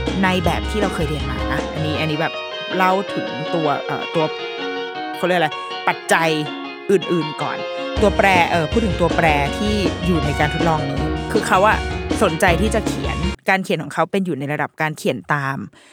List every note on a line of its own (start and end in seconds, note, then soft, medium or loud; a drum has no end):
0.00 0.20 C2 loud
0.00 1.34 C4 medium
0.00 1.35 D#4 medium
0.00 1.36 G#4 medium
0.00 0.26 A#4 medium
0.06 0.26 D#3 medium
0.06 0.26 G#3 medium
0.06 0.26 C4 medium
0.06 0.26 D#4 medium
0.06 0.24 D#4 medium
0.06 0.24 G#4 medium
0.06 snare loud
0.06 closed hi-hat loud
0.25 0.42 F#1 medium
0.25 0.45 G#3 soft
0.25 0.45 C4 medium
0.25 0.44 D#4 medium
0.25 1.53 G#4 medium
0.25 0.43 G#4 medium
0.25 0.44 C5 medium
0.25 open hi-hat medium
0.44 0.89 G#1 loud
0.44 0.64 G#2 medium
0.44 0.64 D#3 medium
0.44 0.64 G#3 medium
0.44 0.63 C4 medium
0.44 0.63 D#4 medium
0.44 0.62 D#4 medium
0.44 0.63 G#4 medium
0.44 kick loud
0.44 closed hi-hat medium
0.63 0.82 G#3 soft
0.63 0.83 C4 soft
0.63 0.82 D#4 soft
0.63 0.99 F#4 medium
0.63 0.99 A#4 medium
0.63 kick medium
0.63 closed hi-hat medium
0.82 1.01 D#3 medium
0.82 1.02 G#3 medium
0.82 1.01 C4 medium
0.82 0.99 D#4 medium
0.82 snare loud
0.82 closed hi-hat medium
1.00 1.17 G#1 medium
1.00 1.21 G#3 medium
1.00 1.21 C4 medium
1.00 1.20 D#4 medium
1.00 1.18 G#4 medium
1.00 1.20 C5 medium
1.00 kick loud
1.00 closed hi-hat medium
1.19 1.36 D#2 medium
1.19 1.39 G#2 medium
1.19 1.40 D#3 medium
1.19 1.40 G#3 medium
1.19 1.40 C4 medium
1.19 1.38 D#4 medium
1.19 1.39 D#4 medium
1.19 1.38 G#4 medium
1.19 kick loud
1.19 closed hi-hat medium
1.37 1.71 G#2 medium
1.37 1.94 C4 medium
1.37 1.95 D#4 soft
1.37 1.57 D#4 medium
1.37 1.58 D#4 medium
1.37 1.57 F#4 medium
1.37 1.95 G#4 medium
1.37 1.77 C5 medium
1.37 1.56 C6 medium
1.37 kick medium
1.37 closed hi-hat medium
1.41 1.59 G#3 soft
1.41 1.59 C4 medium
1.57 1.77 D#3 medium
1.57 1.78 G#3 medium
1.57 1.77 C4 medium
1.57 1.78 C4 medium
1.57 1.76 F4 medium
1.57 1.66 G#5 medium
1.57 snare loud
1.57 closed hi-hat medium
1.61 1.77 D#4 medium
1.66 1.93 F5 medium
1.76 1.93 F#1 medium
1.76 1.97 C4 medium
1.76 1.94 D#4 medium
1.76 1.96 D#4 medium
1.76 1.94 F#4 medium
1.76 1.96 C#5 medium
1.76 open hi-hat medium
1.80 1.97 G#3 medium
1.94 2.14 D#4 medium
1.94 2.14 G#4 loud
1.94 2.33 D#5 loud
2.13 2.50 F#4 medium
2.13 2.49 A#4 medium
2.34 2.72 D#5 loud
2.51 2.71 G#4 medium
2.51 2.70 C5 medium
2.71 2.89 D#4 medium
2.71 2.89 A#4 medium
2.71 3.08 C5 loud
2.89 3.08 F4 medium
2.89 3.07 G#4 medium
3.08 3.26 D#4 medium
3.08 3.26 F#4 medium
3.08 3.26 C#5 loud
3.27 3.44 F#4 medium
3.27 3.46 A#4 medium
3.27 3.47 C#5 loud
3.45 3.65 C#4 medium
3.45 3.63 F#4 medium
3.45 3.66 C#5 loud
3.63 4.00 F#4 medium
3.63 3.99 A#4 medium
3.63 3.86 C5 loud
3.86 4.14 A#4 medium
4.02 4.19 A#4 medium
4.02 4.21 C#5 medium
4.14 4.22 G#4 medium
4.20 4.39 F#4 medium
4.20 4.38 A#4 loud
4.20 4.61 A#4 medium
4.39 4.58 F4 medium
4.39 4.58 G#4 medium
4.58 4.77 C#4 medium
4.58 4.76 F#4 medium
4.58 4.87 A#4 medium
4.76 4.94 F#4 medium
4.76 4.94 A#4 medium
4.95 5.14 D#4 medium
4.95 5.13 F#4 medium
5.14 5.50 F#4 medium
5.14 5.50 A#4 medium
5.52 5.69 A#4 medium
5.52 5.71 C#5 medium
5.71 5.90 F#4 medium
5.71 5.89 A#4 loud
5.90 6.09 F4 medium
5.90 6.08 G#4 medium
6.09 6.27 D#4 medium
6.09 6.27 F#4 medium
6.27 6.46 F#4 medium
6.27 6.46 A#4 medium
6.46 6.65 C#4 medium
6.46 6.64 F4 loud
6.64 7.01 F4 medium
6.64 7.00 G#4 medium
7.02 7.20 A#4 medium
7.02 7.21 C#5 medium
7.21 7.40 F4 medium
7.21 7.40 A#4 loud
7.40 7.58 F4 medium
7.40 7.57 G#4 medium
7.40 7.97 C5 medium
7.58 7.76 F4 medium
7.58 7.78 G#4 medium
7.77 7.97 C#4 medium
7.77 7.97 F4 medium
7.95 8.13 G#1 loud
7.95 8.16 G#3 medium
7.95 8.16 A#3 medium
7.95 9.25 C4 medium
7.95 9.25 D#4 medium
7.95 8.15 D#4 medium
7.95 8.16 D#4 medium
7.95 8.14 G#4 medium
7.95 9.26 G#4 medium
7.95 8.16 G#4 medium
7.95 9.26 A#4 medium
7.95 8.14 C5 medium
7.95 8.32 D#5 loud
7.95 kick loud
7.95 open hi-hat loud
8.15 8.31 G#1 medium
8.15 8.33 D#4 soft
8.15 8.51 F#4 medium
8.15 8.34 G#4 medium
8.15 8.51 A#4 medium
8.15 8.34 C5 medium
8.15 hi-hat pedal medium
8.15 open hi-hat medium
8.34 8.50 G#2 loud
8.34 8.53 A#3 medium
8.34 8.53 D#4 medium
8.34 8.53 G#4 medium
8.34 8.52 C5 medium
8.34 8.73 D#5 medium
8.34 snare loud
8.34 hi-hat pedal medium
8.34 open hi-hat loud
8.52 8.85 G#1 medium
8.52 8.71 D#4 soft
8.52 8.71 G#4 medium
8.52 8.72 G#4 medium
8.52 8.72 C5 medium
8.52 hi-hat pedal medium
8.52 open hi-hat medium
8.72 8.91 G#3 medium
8.72 8.91 A#3 medium
8.72 8.91 D#4 medium
8.72 8.90 D#4 medium
8.72 8.91 G#4 loud
8.72 8.89 A#4 loud
8.72 9.11 C5 medium
8.72 8.90 C5 loud
8.72 kick loud
8.72 hi-hat pedal medium
8.72 open hi-hat loud
8.89 9.28 A#1 medium
8.89 9.09 F4 medium
8.89 9.08 G#4 medium
8.89 9.09 G#4 medium
8.89 9.10 C5 medium
8.89 kick loud
8.89 snare soft
8.89 hi-hat pedal medium
8.89 open hi-hat medium
8.94 9.09 D#4 soft
9.09 9.28 A#3 medium
9.09 9.28 D#4 medium
9.09 9.29 D#4 medium
9.09 9.27 F#4 medium
9.09 9.28 G#4 medium
9.09 9.29 C5 medium
9.09 9.48 C#5 loud
9.09 snare loud
9.09 hi-hat pedal medium
9.09 open hi-hat loud
9.26 9.60 F#1 loud
9.26 10.75 A#3 medium
9.26 10.75 C#4 medium
9.26 9.46 C#4 medium
9.26 9.47 F#4 medium
9.26 10.76 F#4 medium
9.26 9.44 F#4 medium
9.26 9.47 A#4 medium
9.26 10.76 A#4 medium
9.26 kick loud
9.26 hi-hat pedal medium
9.26 open hi-hat medium
9.31 9.45 A#3 soft
9.46 9.66 F#3 medium
9.46 9.66 A#3 medium
9.46 9.66 C#4 medium
9.46 9.65 F#4 loud
9.46 9.65 F#4 medium
9.46 9.67 C#5 loud
9.46 hi-hat pedal medium
9.46 open hi-hat medium
9.65 9.85 F#1 loud
9.65 9.86 A#3 soft
9.65 9.86 C#4 medium
9.65 10.01 F#4 medium
9.65 9.85 F#4 medium
9.65 10.01 A#4 medium
9.65 9.85 C#5 medium
9.65 kick medium
9.65 hi-hat pedal medium
9.65 open hi-hat medium
9.83 10.00 F#2 loud
9.83 10.04 F#3 medium
9.83 10.05 A#3 medium
9.83 10.15 D#5 loud
9.83 snare loud
9.83 hi-hat pedal medium
9.83 open hi-hat loud
9.87 10.04 C#4 medium
9.87 10.03 F#4 medium
10.03 10.36 F#1 medium
10.03 10.23 C#4 soft
10.03 10.23 F#4 medium
10.03 10.20 A#4 medium
10.03 10.22 C#5 medium
10.03 kick loud
10.03 hi-hat pedal medium
10.03 open hi-hat medium
10.07 10.22 A#3 soft
10.16 10.25 F5 loud
10.22 10.41 F#3 loud
10.22 10.42 A#3 medium
10.22 10.42 C#4 medium
10.22 10.41 F#4 medium
10.22 10.41 F#4 loud
10.22 10.40 A#4 loud
10.22 10.62 F#5 loud
10.22 kick loud
10.22 hi-hat pedal medium
10.22 open hi-hat loud
10.41 10.57 G#1 loud
10.41 10.61 A#3 soft
10.41 10.61 C#4 soft
10.41 10.59 F4 medium
10.41 10.60 F#4 medium
10.41 10.60 G#4 loud
10.41 kick medium
10.41 snare soft
10.41 hi-hat pedal medium
10.41 open hi-hat medium
10.59 10.76 A#1 medium
10.59 10.79 F#3 medium
10.59 10.80 A#3 medium
10.59 10.79 C#4 medium
10.59 10.78 F#4 medium
10.59 10.88 D#5 loud
10.59 snare loud
10.59 hi-hat pedal medium
10.59 open hi-hat loud
10.78 10.95 G#1 loud
10.78 10.96 A#3 medium
10.78 10.98 C#4 medium
10.78 10.97 C#4 medium
10.78 10.97 F#4 medium
10.78 10.95 F#4 medium
10.78 10.98 F#4 medium
10.78 10.96 A#4 medium
10.78 10.98 C5 medium
10.78 hi-hat pedal medium
10.78 open hi-hat medium
10.96 11.13 D#2 loud
10.96 11.16 D#3 loud
10.96 11.16 A#3 loud
10.96 12.45 A#3 medium
10.96 11.15 D#4 medium
10.96 11.16 D#4 loud
10.96 12.46 D#4 medium
10.96 11.15 F#4 loud
10.96 12.46 F#4 medium
10.96 kick loud
10.96 hi-hat pedal medium
10.96 open hi-hat medium
11.01 12.46 A#4 loud
11.15 11.32 D#2 loud
11.15 11.33 A#3 medium
11.15 11.34 D#4 medium
11.15 11.51 F#4 medium
11.15 11.35 F#4 medium
11.15 11.51 A#4 medium
11.15 hi-hat pedal medium
11.15 open hi-hat medium
11.33 11.53 D#3 medium
11.33 11.55 D#3 loud
11.33 11.54 A#3 medium
11.33 11.52 D#4 medium
11.33 11.51 F#4 medium
11.33 snare loud
11.33 hi-hat pedal medium
11.33 open hi-hat loud
11.52 11.86 D#2 loud
11.52 11.71 A#3 medium
11.52 11.70 D#4 medium
11.52 11.71 F#4 medium
11.52 11.70 A#4 medium
11.52 11.72 C#5 medium
11.52 hi-hat pedal medium
11.52 open hi-hat medium
11.71 11.91 D#3 loud
11.71 11.91 A#3 loud
11.71 11.90 D#4 loud
11.71 11.91 F#4 medium
11.71 11.89 F#4 loud
11.71 11.90 A#4 loud
11.71 kick loud
11.71 hi-hat pedal medium
11.71 open hi-hat loud
11.90 12.23 F2 medium
11.90 12.09 A#3 medium
11.90 12.10 D#4 medium
11.90 12.09 F4 medium
11.90 12.10 F#4 medium
11.90 12.09 G#4 medium
11.90 kick medium
11.90 snare soft
11.90 hi-hat pedal medium
11.90 open hi-hat medium
12.09 12.29 D#3 medium
12.09 12.29 A#3 medium
12.09 12.28 D#4 medium
12.09 12.29 D#4 medium
12.09 12.27 F#4 medium
12.09 snare loud
12.09 hi-hat pedal medium
12.09 open hi-hat loud
12.27 12.48 A#3 medium
12.27 12.48 D#4 medium
12.27 12.47 F#4 medium
12.27 12.47 A#4 medium
12.27 hi-hat pedal medium
12.27 open hi-hat medium
12.47 12.64 C#2 loud
12.47 12.67 C#3 medium
12.47 12.67 F3 loud
12.47 12.67 G#3 loud
12.47 13.35 C#4 medium
12.47 12.67 C#4 medium
12.47 13.35 D#4 medium
12.47 12.66 D#4 loud
12.47 12.66 F4 medium
12.47 13.35 F4 medium
12.47 12.65 F4 loud
12.47 13.35 G#4 loud
12.47 kick loud
12.47 hi-hat pedal medium
12.47 open hi-hat medium
12.66 12.82 C#2 loud
12.66 12.84 G#3 medium
12.66 12.85 D#4 medium
12.66 12.85 F4 medium
12.66 13.02 F4 medium
12.66 13.02 G#4 medium
12.66 kick loud
12.66 hi-hat pedal medium
12.66 open hi-hat medium
12.84 13.02 C#3 loud
12.84 13.04 F3 medium
12.84 13.04 G#3 medium
12.84 13.03 D#4 medium
12.84 13.01 F4 medium
12.84 snare loud
12.84 hi-hat pedal medium
12.84 open hi-hat loud
13.03 13.35 C#2 medium
13.03 13.21 G#3 medium
13.03 13.22 D#4 medium
13.03 13.22 F4 medium
13.03 13.22 A#4 medium
13.03 13.23 C#5 medium
13.03 kick loud
13.03 hi-hat pedal medium
13.03 open hi-hat medium
13.22 13.35 C#3 loud
13.22 13.35 F3 loud
13.22 13.35 G#3 loud
13.22 13.35 D#4 loud
13.22 13.35 F4 medium
13.22 13.35 F4 loud
13.22 13.35 A#4 loud
13.22 kick loud
13.22 hi-hat pedal medium
13.22 open hi-hat loud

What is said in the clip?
ในแบบที่เราเคยเรียนมานะ อันนี้อันนี้แบบเล่าถึงตัวเอ่อตัวเขาเรียกอะไรปัจจัยอื่นๆก่อนตัวแปรเออพูดถึงตัวแปรที่อยู่ในการทดลองนี้ คือเขาอะสนใจที่จะเขียนการเขียนของเขาเป็นอยู่ในระดับการเขียนตาม